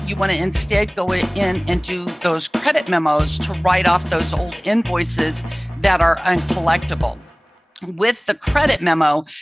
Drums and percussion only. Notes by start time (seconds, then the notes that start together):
0.08 closed hi-hat
0.23 closed hi-hat
0.55 kick, closed hi-hat
0.74 kick
0.88 closed hi-hat
1.08 snare
1.21 snare, closed hi-hat
1.41 snare
1.55 closed hi-hat
1.73 kick
1.88 closed hi-hat
2.07 snare
2.21 closed hi-hat
2.54 snare, closed hi-hat
2.86 closed hi-hat
3.19 kick, closed hi-hat
3.40 snare
3.54 closed hi-hat
3.86 snare, closed hi-hat
4.05 snare
4.19 snare, closed hi-hat
4.37 kick
4.52 closed hi-hat
4.85 closed hi-hat
5.18 snare, closed hi-hat
5.36 closed hi-hat
5.51 closed hi-hat
5.84 kick, closed hi-hat
6.01 kick
6.17 closed hi-hat
6.36 snare
6.49 snare, closed hi-hat
6.68 snare
6.82 closed hi-hat
7.01 kick
8.47 kick, closed hi-hat
8.66 snare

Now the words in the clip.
You want to instead go in and do those credit memos to write off those old invoices that are are uncollectible. With the credit memo,